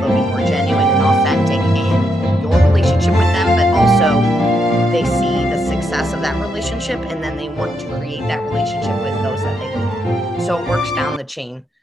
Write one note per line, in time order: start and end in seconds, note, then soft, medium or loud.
0.00 2.48 C4 medium
0.06 0.15 G2 medium
0.06 0.15 G3 medium
0.06 2.51 A#3 medium
0.06 0.15 A#3 medium
0.06 0.14 C4 medium
0.06 0.14 E4 medium
0.06 0.21 G4 medium
0.06 0.37 G5 medium
0.37 0.46 G2 medium
0.37 0.68 F3 medium
0.37 0.45 A#3 medium
0.37 0.46 C4 medium
0.37 0.47 E4 medium
0.37 0.51 F4 medium
0.37 0.67 F5 medium
0.37 0.68 F5 loud
0.67 0.77 G2 medium
0.67 1.28 G3 medium
0.67 0.77 A#3 medium
0.67 0.77 C4 medium
0.67 0.78 C4 medium
0.67 0.78 E4 medium
0.67 1.31 G4 medium
0.67 1.29 G5 medium
0.67 1.29 G5 loud
0.99 1.08 G2 medium
0.99 1.07 A#3 medium
0.99 1.07 C4 medium
0.99 1.08 E4 medium
1.28 1.38 G2 medium
1.28 2.19 E3 medium
1.28 1.38 A#3 medium
1.28 1.38 C4 medium
1.28 2.21 E4 medium
1.28 1.38 E4 medium
1.28 2.19 E5 medium
1.28 2.20 E5 loud
1.59 1.69 G2 medium
1.59 1.67 A#3 medium
1.59 1.67 C4 medium
1.59 1.68 C4 medium
1.59 1.68 E4 medium
1.90 1.99 G2 medium
1.90 1.98 A#3 medium
1.90 1.98 C4 medium
1.90 1.98 E4 medium
2.21 2.30 G2 medium
2.21 2.29 A#3 medium
2.21 2.29 C4 medium
2.21 2.30 C4 medium
2.21 2.30 E4 medium
2.51 3.40 F2 medium
2.51 2.60 F2 medium
2.51 2.80 D3 medium
2.51 2.60 A3 medium
2.51 3.73 A3 medium
2.51 2.60 C4 medium
2.51 3.73 C4 medium
2.51 2.61 C4 medium
2.51 2.66 D4 medium
2.51 2.61 F4 medium
2.51 2.80 D5 medium
2.51 2.60 D5 loud
2.82 2.91 F2 medium
2.82 2.98 C3 medium
2.82 2.90 A3 medium
2.82 2.90 C4 medium
2.82 2.89 C4 medium
2.82 2.91 C4 medium
2.82 2.91 F4 medium
2.82 2.97 C5 medium
2.82 2.89 C5 medium
2.97 3.13 F3 loud
2.97 3.15 F4 medium
2.97 3.13 F5 medium
2.97 3.14 F5 medium
3.13 3.22 F2 medium
3.13 3.44 A3 medium
3.13 3.22 A3 medium
3.13 3.21 C4 medium
3.13 3.22 C4 medium
3.13 3.21 F4 medium
3.13 3.43 A4 medium
3.13 3.44 A5 loud
3.44 3.53 F2 medium
3.44 3.52 F3 medium
3.44 3.53 A3 medium
3.44 3.52 C4 medium
3.44 3.77 F4 medium
3.44 3.52 F4 medium
3.44 3.75 F5 loud
3.44 3.76 F5 loud
3.75 3.84 A#1 medium
3.75 4.22 G3 medium
3.75 4.85 A#3 medium
3.75 3.84 A#3 medium
3.75 4.85 D4 medium
3.75 3.84 D4 medium
3.75 4.22 G4 loud
3.75 3.84 G4 medium
3.75 4.23 G5 loud
3.75 4.22 G5 loud
4.08 4.16 A#1 medium
4.08 4.16 A#3 medium
4.08 4.16 D4 medium
4.08 4.16 G4 medium
4.22 4.38 E3 medium
4.22 4.41 E4 medium
4.22 4.38 E5 medium
4.22 4.39 E5 medium
4.38 4.47 A#1 medium
4.38 5.00 F3 medium
4.38 4.47 A#3 medium
4.38 4.48 D4 medium
4.38 5.00 F4 medium
4.38 4.47 G4 medium
4.38 4.99 F5 medium
4.38 5.00 F5 loud
4.70 4.78 A#1 medium
4.70 4.78 A#3 medium
4.70 4.78 D4 medium
4.70 4.78 G4 medium
5.01 5.10 C2 medium
5.01 5.93 C3 medium
5.01 5.64 F3 medium
5.01 5.09 G3 medium
5.01 7.21 G3 medium
5.01 5.09 C4 medium
5.01 7.21 C4 medium
5.01 5.11 C4 medium
5.01 5.64 F4 medium
5.01 5.11 G4 medium
5.01 5.64 F5 medium
5.33 5.42 C2 medium
5.33 5.41 G3 medium
5.33 5.41 C4 medium
5.33 5.43 C4 soft
5.33 5.42 G4 soft
5.66 5.74 C2 medium
5.66 7.24 E3 medium
5.66 5.96 A3 medium
5.66 5.75 C4 medium
5.66 7.22 E4 medium
5.66 5.75 G4 soft
5.66 7.24 E5 medium
5.66 7.21 E5 medium
5.98 6.06 C2 soft
5.98 6.29 G3 medium
5.98 6.07 C4 medium
5.98 6.08 G4 medium
6.30 6.38 C2 medium
6.30 6.39 C4 soft
6.30 6.38 E4 medium
6.30 6.39 G4 soft
6.61 6.69 C2 soft
6.61 6.92 C4 medium
6.61 6.71 C4 soft
6.61 6.71 G4 soft
6.92 7.00 C2 medium
6.92 7.01 C4 soft
6.92 7.56 E4 medium
6.92 7.01 G4 soft
7.24 7.32 C2 medium
7.24 7.34 C4 soft
7.24 7.34 G4 soft
7.55 7.64 A1 medium
7.55 7.85 D3 medium
7.55 7.79 F3 medium
7.55 7.64 A3 medium
7.55 7.64 C4 medium
7.55 7.79 C4 medium
7.55 7.66 C4 medium
7.55 7.70 D4 medium
7.55 7.66 F4 medium
7.55 7.86 D5 medium
7.55 7.64 D5 medium
7.87 7.96 A1 medium
7.87 8.18 C3 soft
7.87 7.95 A3 soft
7.87 7.95 C4 soft
7.87 8.18 C4 medium
7.87 7.97 C4 soft
7.87 7.97 F4 soft
7.87 8.19 C5 medium
7.87 8.18 C5 medium
8.18 8.28 A1 medium
8.18 8.49 A3 medium
8.18 8.26 A3 soft
8.18 8.26 C4 medium
8.18 8.28 C4 soft
8.18 8.28 F4 soft
8.18 8.53 A4 medium
8.18 8.27 A5 medium
8.18 8.49 A5 medium
8.49 8.58 A1 medium
8.49 8.80 F3 medium
8.49 8.58 A3 soft
8.49 8.58 C4 medium
8.49 8.59 C4 soft
8.49 8.59 F4 soft
8.49 8.81 F4 medium
8.49 8.80 F5 medium
8.49 8.81 F5 medium
8.80 8.89 G1 medium
8.80 8.88 D3 medium
8.80 9.03 G3 medium
8.80 9.41 A3 medium
8.80 8.88 A#3 soft
8.80 9.03 A#3 medium
8.80 8.91 D4 soft
8.80 8.91 G4 soft
8.80 9.42 A4 medium
8.80 9.43 A5 medium
8.80 9.42 A5 medium
9.12 9.21 G1 medium
9.12 9.20 D3 soft
9.12 9.20 A#3 soft
9.12 9.21 D4 soft
9.12 9.21 G4 soft
9.42 9.52 G1 medium
9.42 9.50 D3 soft
9.42 9.51 A#3 soft
9.42 9.58 A#3 medium
9.42 9.51 D4 soft
9.42 9.51 G4 soft
9.42 9.51 A#4 medium
9.42 9.58 A#5 medium
9.42 9.50 A#5 medium
9.58 9.74 C4 medium
9.58 9.77 C5 medium
9.58 9.64 C6 medium
9.58 9.74 C6 medium
9.73 9.82 G1 medium
9.73 9.82 D3 soft
9.73 9.89 A#3 medium
9.73 9.82 A#3 soft
9.73 9.82 D4 soft
9.73 9.82 G4 soft
9.73 9.90 A#4 medium
9.73 9.88 A#5 medium
9.88 9.95 A3 medium
9.88 10.07 A4 medium
9.88 10.04 A5 medium
10.03 10.13 A1 medium
10.03 10.13 F3 medium
10.03 10.26 F3 medium
10.03 10.13 G3 medium
10.03 10.12 C4 medium
10.03 10.26 C4 medium
10.03 10.13 C4 medium
10.03 10.12 F4 medium
10.03 10.36 G4 medium
10.03 10.34 G5 medium
10.03 10.36 G5 medium
10.35 10.44 A1 medium
10.35 10.50 F3 medium
10.35 10.44 F3 soft
10.35 10.44 C4 soft
10.35 10.44 F4 soft
10.35 10.43 F4 soft
10.35 10.50 F5 medium
10.35 10.51 F5 medium
10.51 10.66 A#3 medium
10.51 10.59 A#4 medium
10.51 10.66 A#5 medium
10.66 10.75 A1 medium
10.66 10.75 F3 medium
10.66 10.74 C4 medium
10.66 10.75 C4 soft
10.66 10.74 D4 medium
10.66 10.74 F4 soft
10.66 10.80 D5 medium
10.66 10.97 D6 medium
10.96 11.06 A1 medium
10.96 11.05 F3 soft
10.96 11.02 C4 medium
10.96 11.05 C4 medium
10.96 11.05 C4 soft
10.96 11.04 F4 soft
10.96 11.11 C5 medium
10.96 11.12 C6 medium
10.96 11.11 C6 medium
11.12 11.16 D4 medium
11.12 11.16 D5 medium
11.12 11.16 D6 medium